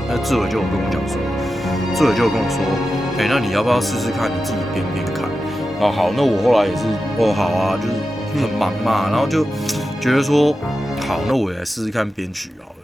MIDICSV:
0, 0, Header, 1, 8, 480
1, 0, Start_track
1, 0, Tempo, 1015228
1, 755, Time_signature, 4, 2, 24, 8
1, 1238, Tempo, 1075269
1, 2198, Tempo, 1136364
1, 3638, Tempo, 1271186
1, 4118, Tempo, 1165049
1, 4598, Tempo, 1096892
1, 4904, End_track
2, 0, Start_track
2, 0, Title_t, "Violin section"
2, 0, Program_c, 0, 48
2, 0, Note_on_c, 0, 77, 59
2, 276, Note_off_c, 0, 77, 0
2, 756, Note_on_c, 0, 82, 77
2, 1220, Note_off_c, 0, 82, 0
2, 1234, Note_on_c, 0, 80, 62
2, 1708, Note_off_c, 0, 80, 0
2, 1708, Note_on_c, 0, 79, 63
2, 2196, Note_off_c, 0, 79, 0
2, 2196, Note_on_c, 0, 77, 40
2, 2232, Note_off_c, 0, 77, 0
2, 2234, Note_on_c, 0, 79, 42
2, 2260, Note_on_c, 0, 77, 44
2, 2268, Note_off_c, 0, 79, 0
2, 2295, Note_on_c, 0, 79, 45
2, 2299, Note_off_c, 0, 77, 0
2, 2327, Note_on_c, 0, 77, 41
2, 2334, Note_off_c, 0, 79, 0
2, 2368, Note_off_c, 0, 77, 0
2, 2368, Note_on_c, 0, 79, 43
2, 2400, Note_on_c, 0, 77, 37
2, 2406, Note_off_c, 0, 79, 0
2, 2440, Note_off_c, 0, 77, 0
2, 2441, Note_on_c, 0, 79, 45
2, 2471, Note_on_c, 0, 77, 44
2, 2479, Note_off_c, 0, 79, 0
2, 2511, Note_off_c, 0, 77, 0
2, 2512, Note_on_c, 0, 79, 42
2, 2544, Note_on_c, 0, 77, 55
2, 2550, Note_off_c, 0, 79, 0
2, 2673, Note_on_c, 0, 75, 60
2, 2676, Note_off_c, 0, 77, 0
2, 4101, Note_off_c, 0, 75, 0
2, 4117, Note_on_c, 0, 80, 50
2, 4593, Note_on_c, 0, 77, 71
2, 4598, Note_off_c, 0, 80, 0
2, 4904, Note_off_c, 0, 77, 0
2, 4904, End_track
3, 0, Start_track
3, 0, Title_t, "Violin section"
3, 0, Program_c, 1, 48
3, 48, Note_on_c, 1, 73, 49
3, 50, Note_on_c, 1, 71, 47
3, 511, Note_off_c, 1, 73, 0
3, 512, Note_off_c, 1, 71, 0
3, 518, Note_on_c, 1, 73, 45
3, 523, Note_on_c, 1, 71, 45
3, 751, Note_off_c, 1, 73, 0
3, 753, Note_off_c, 1, 71, 0
3, 758, Note_on_c, 1, 70, 53
3, 759, Note_on_c, 1, 73, 59
3, 1694, Note_off_c, 1, 70, 0
3, 1694, Note_off_c, 1, 73, 0
3, 1711, Note_on_c, 1, 73, 47
3, 1714, Note_on_c, 1, 70, 46
3, 2663, Note_off_c, 1, 73, 0
3, 2664, Note_off_c, 1, 70, 0
3, 2674, Note_on_c, 1, 68, 42
3, 2676, Note_on_c, 1, 73, 41
3, 3619, Note_off_c, 1, 68, 0
3, 3620, Note_off_c, 1, 73, 0
3, 3632, Note_on_c, 1, 72, 42
3, 3633, Note_on_c, 1, 68, 36
3, 4106, Note_off_c, 1, 72, 0
3, 4107, Note_off_c, 1, 68, 0
3, 4113, Note_on_c, 1, 68, 34
3, 4117, Note_on_c, 1, 72, 36
3, 4504, Note_off_c, 1, 68, 0
3, 4506, Note_off_c, 1, 72, 0
3, 4603, Note_on_c, 1, 68, 48
3, 4603, Note_on_c, 1, 73, 46
3, 4904, Note_off_c, 1, 68, 0
3, 4904, Note_off_c, 1, 73, 0
3, 4904, End_track
4, 0, Start_track
4, 0, Title_t, "Cello section"
4, 0, Program_c, 2, 48
4, 38, Note_on_c, 2, 68, 57
4, 273, Note_on_c, 2, 65, 58
4, 274, Note_off_c, 2, 68, 0
4, 1235, Note_off_c, 2, 65, 0
4, 1236, Note_on_c, 2, 66, 52
4, 1707, Note_on_c, 2, 63, 45
4, 1709, Note_off_c, 2, 66, 0
4, 1946, Note_off_c, 2, 63, 0
4, 1949, Note_on_c, 2, 60, 41
4, 2192, Note_on_c, 2, 61, 35
4, 2196, Note_off_c, 2, 60, 0
4, 2431, Note_on_c, 2, 63, 38
4, 2434, Note_off_c, 2, 61, 0
4, 2669, Note_off_c, 2, 63, 0
4, 2674, Note_on_c, 2, 63, 38
4, 4347, Note_off_c, 2, 63, 0
4, 4589, Note_on_c, 2, 65, 42
4, 4817, Note_off_c, 2, 65, 0
4, 4831, Note_on_c, 2, 68, 52
4, 4904, Note_off_c, 2, 68, 0
4, 4904, End_track
5, 0, Start_track
5, 0, Title_t, "Viola section"
5, 0, Program_c, 3, 48
5, 38, Note_on_c, 3, 53, 51
5, 41, Note_on_c, 3, 61, 43
5, 506, Note_off_c, 3, 53, 0
5, 508, Note_off_c, 3, 61, 0
5, 516, Note_on_c, 3, 53, 43
5, 516, Note_on_c, 3, 61, 45
5, 746, Note_off_c, 3, 53, 0
5, 748, Note_off_c, 3, 61, 0
5, 752, Note_on_c, 3, 53, 53
5, 754, Note_on_c, 3, 61, 53
5, 1691, Note_off_c, 3, 53, 0
5, 1692, Note_off_c, 3, 61, 0
5, 1708, Note_on_c, 3, 63, 45
5, 1710, Note_on_c, 3, 51, 44
5, 2679, Note_off_c, 3, 63, 0
5, 2680, Note_off_c, 3, 51, 0
5, 2683, Note_on_c, 3, 56, 42
5, 2684, Note_on_c, 3, 63, 43
5, 3624, Note_off_c, 3, 63, 0
5, 3638, Note_off_c, 3, 56, 0
5, 3641, Note_on_c, 3, 63, 33
5, 3643, Note_on_c, 3, 56, 38
5, 4110, Note_off_c, 3, 63, 0
5, 4111, Note_off_c, 3, 56, 0
5, 4119, Note_on_c, 3, 56, 38
5, 4120, Note_on_c, 3, 63, 32
5, 4507, Note_off_c, 3, 56, 0
5, 4507, Note_off_c, 3, 63, 0
5, 4603, Note_on_c, 3, 56, 43
5, 4604, Note_on_c, 3, 61, 50
5, 4904, Note_off_c, 3, 56, 0
5, 4904, Note_off_c, 3, 61, 0
5, 4904, End_track
6, 0, Start_track
6, 0, Title_t, "French horn section"
6, 0, Program_c, 4, 60
6, 0, Note_on_c, 4, 53, 42
6, 0, Note_on_c, 4, 61, 44
6, 673, Note_off_c, 4, 53, 0
6, 673, Note_off_c, 4, 61, 0
6, 754, Note_on_c, 4, 61, 52
6, 756, Note_on_c, 4, 53, 50
6, 1692, Note_off_c, 4, 61, 0
6, 1693, Note_off_c, 4, 53, 0
6, 1713, Note_on_c, 4, 61, 41
6, 1714, Note_on_c, 4, 51, 46
6, 2664, Note_off_c, 4, 61, 0
6, 2676, Note_on_c, 4, 61, 35
6, 2678, Note_on_c, 4, 56, 42
6, 2681, Note_off_c, 4, 51, 0
6, 3620, Note_off_c, 4, 61, 0
6, 3621, Note_off_c, 4, 56, 0
6, 3641, Note_on_c, 4, 56, 37
6, 3643, Note_on_c, 4, 60, 32
6, 4107, Note_off_c, 4, 56, 0
6, 4110, Note_off_c, 4, 60, 0
6, 4111, Note_on_c, 4, 56, 34
6, 4115, Note_on_c, 4, 60, 36
6, 4453, Note_off_c, 4, 56, 0
6, 4455, Note_off_c, 4, 60, 0
6, 4590, Note_on_c, 4, 56, 44
6, 4593, Note_on_c, 4, 61, 40
6, 4782, Note_off_c, 4, 56, 0
6, 4784, Note_off_c, 4, 61, 0
6, 4904, End_track
7, 0, Start_track
7, 0, Title_t, "Grand piano"
7, 0, Program_c, 5, 0
7, 0, Control_c, 5, 64, 127
7, 0, Note_on_c, 5, 42, 34
7, 0, Note_on_c, 5, 44, 45
7, 0, Note_on_c, 5, 61, 37
7, 0, Note_on_c, 5, 65, 46
7, 42, Note_off_c, 5, 65, 0
7, 42, Note_on_c, 5, 65, 44
7, 112, Note_off_c, 5, 61, 0
7, 161, Note_off_c, 5, 44, 0
7, 161, Note_on_c, 5, 44, 43
7, 233, Note_off_c, 5, 65, 0
7, 291, Note_off_c, 5, 42, 0
7, 291, Note_on_c, 5, 42, 41
7, 351, Note_off_c, 5, 44, 0
7, 403, Note_off_c, 5, 42, 0
7, 409, Note_on_c, 5, 44, 43
7, 526, Note_on_c, 5, 65, 39
7, 593, Note_off_c, 5, 44, 0
7, 650, Note_on_c, 5, 61, 44
7, 711, Note_off_c, 5, 65, 0
7, 762, Note_off_c, 5, 61, 0
7, 762, Control_c, 5, 64, 0
7, 774, Note_on_c, 5, 42, 58
7, 824, Control_c, 5, 64, 127
7, 898, Note_on_c, 5, 61, 42
7, 1006, Note_on_c, 5, 65, 42
7, 1080, Note_off_c, 5, 61, 0
7, 1124, Note_on_c, 5, 49, 41
7, 1195, Note_off_c, 5, 65, 0
7, 1251, Note_on_c, 5, 48, 37
7, 1311, Note_off_c, 5, 49, 0
7, 1360, Note_off_c, 5, 48, 0
7, 1371, Note_on_c, 5, 49, 34
7, 1490, Note_on_c, 5, 65, 40
7, 1551, Note_off_c, 5, 49, 0
7, 1603, Note_on_c, 5, 61, 37
7, 1671, Note_off_c, 5, 65, 0
7, 1701, Note_off_c, 5, 42, 0
7, 1717, Note_off_c, 5, 61, 0
7, 1718, Control_c, 5, 64, 0
7, 1718, Note_on_c, 5, 43, 51
7, 1780, Control_c, 5, 64, 127
7, 1839, Note_on_c, 5, 61, 37
7, 1954, Note_on_c, 5, 63, 40
7, 2029, Note_off_c, 5, 61, 0
7, 2072, Note_on_c, 5, 55, 37
7, 2149, Note_off_c, 5, 63, 0
7, 2188, Note_on_c, 5, 53, 30
7, 2267, Note_off_c, 5, 55, 0
7, 2309, Note_on_c, 5, 55, 36
7, 2311, Note_off_c, 5, 53, 0
7, 2425, Note_on_c, 5, 63, 35
7, 2506, Note_off_c, 5, 55, 0
7, 2548, Note_on_c, 5, 61, 34
7, 2625, Note_off_c, 5, 63, 0
7, 2666, Note_off_c, 5, 43, 0
7, 2672, Note_on_c, 5, 44, 45
7, 2675, Note_off_c, 5, 61, 0
7, 2687, Control_c, 5, 64, 0
7, 2771, Control_c, 5, 64, 127
7, 2789, Note_on_c, 5, 61, 31
7, 2910, Note_on_c, 5, 63, 35
7, 2985, Note_off_c, 5, 61, 0
7, 3033, Note_on_c, 5, 51, 31
7, 3105, Note_off_c, 5, 63, 0
7, 3154, Note_on_c, 5, 49, 31
7, 3225, Note_off_c, 5, 51, 0
7, 3272, Note_on_c, 5, 51, 30
7, 3274, Note_off_c, 5, 49, 0
7, 3396, Note_on_c, 5, 63, 33
7, 3465, Note_off_c, 5, 51, 0
7, 3515, Note_on_c, 5, 61, 30
7, 3590, Note_off_c, 5, 63, 0
7, 3618, Note_off_c, 5, 44, 0
7, 3635, Note_on_c, 5, 44, 39
7, 3639, Note_off_c, 5, 61, 0
7, 3646, Control_c, 5, 64, 0
7, 3718, Control_c, 5, 64, 127
7, 3758, Note_on_c, 5, 60, 30
7, 3871, Note_on_c, 5, 63, 34
7, 3952, Note_off_c, 5, 60, 0
7, 3997, Note_on_c, 5, 51, 29
7, 4069, Note_off_c, 5, 63, 0
7, 4120, Note_on_c, 5, 49, 28
7, 4194, Note_off_c, 5, 51, 0
7, 4240, Note_on_c, 5, 51, 34
7, 4245, Note_off_c, 5, 49, 0
7, 4368, Note_on_c, 5, 63, 31
7, 4435, Note_off_c, 5, 51, 0
7, 4487, Note_on_c, 5, 60, 33
7, 4554, Note_off_c, 5, 63, 0
7, 4581, Note_off_c, 5, 44, 0
7, 4601, Note_off_c, 5, 60, 0
7, 4601, Note_on_c, 5, 37, 54
7, 4607, Control_c, 5, 64, 0
7, 4675, Control_c, 5, 64, 127
7, 4723, Note_on_c, 5, 61, 41
7, 4841, Note_on_c, 5, 44, 39
7, 4904, Note_off_c, 5, 37, 0
7, 4904, Note_off_c, 5, 44, 0
7, 4904, Note_off_c, 5, 61, 0
7, 4904, End_track
8, 0, Start_track
8, 0, Title_t, "Double bass section"
8, 0, Program_c, 6, 48
8, 0, Note_on_c, 6, 37, 58
8, 225, Note_off_c, 6, 37, 0
8, 276, Note_on_c, 6, 37, 51
8, 697, Note_off_c, 6, 37, 0
8, 750, Note_on_c, 6, 30, 50
8, 1690, Note_off_c, 6, 30, 0
8, 1712, Note_on_c, 6, 31, 47
8, 2680, Note_on_c, 6, 32, 38
8, 2681, Note_off_c, 6, 31, 0
8, 4515, Note_off_c, 6, 32, 0
8, 4597, Note_on_c, 6, 37, 43
8, 4904, Note_off_c, 6, 37, 0
8, 4904, End_track
0, 0, End_of_file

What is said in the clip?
那志伟就有跟我讲说，志伟就有跟我说，哎，那你要不要试试看你自己编编看？然后好，那我后来也是，哦，好啊，就是很忙嘛，然后就觉得说。好，那我也来试试看编曲好了。